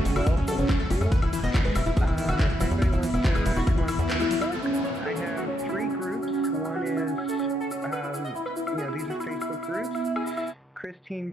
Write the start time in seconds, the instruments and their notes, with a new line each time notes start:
Already playing: ambient pad C#4 F#4 F#5 C#6
0.05 analog synth bass F#1, acid bass G3, analog synth lead C#4, open hi-hat, ride, shaker
0.16 analog synth bass F#1, analog synth lead E4, acid bass F#4, open hi-hat, high woodblock, shaker
0.26 acid bass G3, analog synth lead C#4, kick, closed hi-hat, ride, shaker
0.37 analog synth bass F#1, acid bass F#3, analog synth lead C#4, closed hi-hat
0.48 acid bass F#3, analog synth lead A4, open hi-hat, ride, high woodblock, shaker
0.58 analog synth bass F#1, analog synth lead C#4, closed hi-hat, shaker
0.69 acid bass E3, analog synth lead C#4, kick, clap, closed hi-hat, ride, high woodblock, shaker
0.80 acid bass A3, analog synth lead A4, closed hi-hat
0.90 analog synth bass F#1, acid bass G3, analog synth lead C#4, open hi-hat, ride, shaker
1.01 analog synth bass F#2, analog synth lead C#4, closed hi-hat, high woodblock, shaker
1.12 acid bass E3, ambient pad B3, analog synth lead B4, kick, closed hi-hat, ride, shaker
1.22 analog synth bass E1, acid bass E3, analog synth lead E4, ambient pad E4, closed hi-hat, high woodblock
1.28 ambient pad E5
1.33 acid bass E3, analog synth lead E4, open hi-hat, ride, shaker
1.38 ambient pad B5
1.43 analog synth bass E1, acid bass B3, analog synth lead D#5, closed hi-hat, shaker
1.54 acid bass D#3, analog synth lead E4, kick, clap, closed hi-hat, ride, high woodblock, shaker
1.65 analog synth bass E1, acid bass G#3, analog synth lead B4, closed hi-hat
1.75 analog synth bass E1, acid bass F#3, analog synth lead E4, open hi-hat, ride, high woodblock, shaker
1.86 analog synth bass E1, acid bass E4, analog synth lead E4, closed hi-hat, shaker
1.97 acid bass F#3, analog synth lead G#4, kick, closed hi-hat, ride, shaker
2.07 analog synth bass E1, acid bass E3, analog synth lead E4, closed hi-hat, high woodblock
2.18 acid bass E3, analog synth lead E4, open hi-hat, ride, shaker
2.29 analog synth bass E1, analog synth lead F#4, closed hi-hat, high woodblock, shaker
2.39 acid bass D#3, analog synth lead E4, kick, clap, closed hi-hat, ride, shaker
2.50 acid bass G#3, analog synth lead E4, closed hi-hat
2.60 analog synth bass E1, acid bass F#3, analog synth lead E4, open hi-hat, ride, high woodblock, shaker
2.71 analog synth bass E2, closed hi-hat, shaker
2.82 acid bass E3, analog synth lead E4, kick, closed hi-hat, ride, high woodblock, shaker
2.92 analog synth bass E1, acid bass E3, analog synth lead E4, closed hi-hat, shaker
3.03 acid bass E3, open hi-hat, ride, shaker
3.14 analog synth bass E1, acid bass B3, analog synth lead E4, closed hi-hat, high woodblock, shaker
3.24 acid bass D#3, analog synth lead E4, kick, clap, closed hi-hat, ride, shaker
3.35 analog synth bass E1, acid bass G#3, analog synth lead G#4, closed hi-hat, high woodblock, shaker
3.46 analog synth bass E1, acid bass F#3, analog synth lead E4, open hi-hat, ride, shaker
3.56 analog synth bass E1, acid bass E4, analog synth lead F#4, open hi-hat, shaker
3.67 acid bass F#3, analog synth lead E4, kick, closed hi-hat, ride, high woodblock, shaker
3.78 analog synth bass E1, acid bass E3, analog synth lead E4, closed hi-hat
3.88 acid bass E3, analog synth lead E4, open hi-hat, ride, high woodblock, shaker
3.99 analog synth bass E2, analog synth lead E4, closed hi-hat, shaker
4.09 acid bass D#3, analog synth lead E4, clap, closed hi-hat, ride, shaker
4.20 acid bass G#3, analog synth lead E4, closed hi-hat, high woodblock, shaker
4.31 acid bass F#3, analog synth lead E4, open hi-hat, ride, shaker
4.41 analog synth lead E4, closed hi-hat, high woodblock, shaker
4.52 ambient pad C#4, analog synth lead A4, downlifter, shaker
4.62 analog synth lead C#4, shaker
4.68 ambient pad F#4
4.73 analog synth lead C#4, high woodblock, shaker
4.83 analog synth lead C#5, ambient pad C#6, shaker
4.95 analog synth lead C#4, high woodblock, shaker
5.05 analog synth lead A4, ambient pad F#5
5.16 analog synth lead C#4, high woodblock, shaker
5.26 analog synth lead C#4, shaker
5.37 analog synth lead F#4, shaker
5.48 analog synth lead C#4, high woodblock
5.58 analog synth lead C#4, shaker
5.69 analog synth lead E4, high woodblock, shaker
5.80 analog synth lead C#4, shaker
5.90 analog synth lead C#4, high woodblock, shaker
6.01 analog synth lead C#4, shaker
6.12 shaker
6.22 analog synth lead C#4, high woodblock, shaker
6.33 analog synth lead C#4, shaker
6.44 high woodblock, shaker
6.54 analog synth lead C#4, shaker
6.65 analog synth lead C#4, high woodblock, shaker
6.76 analog synth lead F#4
6.86 analog synth lead C#4, shaker
6.97 analog synth lead E4, high woodblock, shaker
7.07 analog synth lead C#4, shaker
7.18 analog synth lead C#4, high woodblock
7.28 analog synth lead A4, shaker
7.39 analog synth lead C#4, high woodblock, shaker
7.49 analog synth lead C#4, shaker
7.61 analog synth lead A4, shaker
7.71 analog synth lead C#4, high woodblock, shaker
7.82 analog synth lead C#4, shaker
7.92 ambient pad B3, analog synth lead B4, high woodblock, shaker
8.03 analog synth lead E4, ambient pad E4, shaker
8.09 ambient pad E5
8.14 analog synth lead E4, high woodblock, shaker
8.24 analog synth lead D#5, shaker
8.35 analog synth lead E4, shaker
8.46 analog synth lead B4, high woodblock
8.56 analog synth lead E4, shaker
8.67 analog synth lead E4, high woodblock, shaker
8.74 analog synth lead G#4, ambient pad B5, shaker
8.88 analog synth lead E4, high woodblock
8.99 analog synth lead E4, shaker
9.10 analog synth lead F#4, shaker
9.20 analog synth lead E4, high woodblock, shaker
9.31 analog synth lead E4, shaker
9.41 analog synth lead E4, high woodblock, shaker
9.53 shaker
9.63 analog synth lead E4, high woodblock, shaker
9.73 analog synth lead E4, shaker
9.84 shaker
9.95 analog synth lead E4, high woodblock, shaker
10.05 analog synth lead E4, shaker
10.16 analog synth lead G#4, high woodblock
10.27 analog synth lead E4, shaker
10.37 analog synth lead E4, high woodblock, shaker
10.47 analog synth lead E4, shaker